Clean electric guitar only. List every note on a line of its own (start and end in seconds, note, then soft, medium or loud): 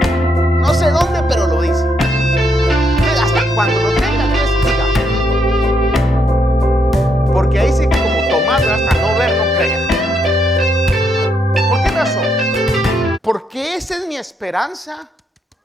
0.01 0.22 D3 medium
0.01 0.22 A3 medium
0.01 0.21 C4 medium
0.01 0.21 F4 medium
1.99 2.20 D3 medium
1.99 2.19 A3 medium
1.99 2.19 C4 medium
1.99 2.19 F4 medium
3.96 4.17 D3 medium
3.96 4.17 A3 medium
3.96 4.17 C4 medium
3.96 4.16 F4 medium
4.95 5.15 A2 medium
4.95 5.15 G3 medium
4.95 5.16 C4 medium
4.95 5.16 E4 medium
5.94 6.15 A2 medium
5.94 6.15 G3 medium
5.94 6.14 C4 medium
5.94 6.14 E4 medium
7.91 8.12 A2 medium
7.91 8.12 G3 medium
7.91 8.12 C4 medium
7.91 8.11 E4 medium
9.89 10.10 A2 medium
9.89 10.09 G3 medium
9.89 10.09 C4 medium
9.89 10.09 E4 medium
11.86 12.06 A2 medium
11.86 12.06 G3 medium
11.86 12.06 C4 medium
11.86 12.06 E4 medium
12.84 13.04 F3 medium
12.84 13.05 A3 medium
12.84 13.05 C4 medium
12.84 13.05 E4 medium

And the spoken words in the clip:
No sé dónde, pero lo dice. Entonces, hasta cuando lo tenga, entonces dígamelo. Porque ahí sí, como Tomás, hasta no ver, no creer. ¿Por qué razón? Porque esa es mi esperanza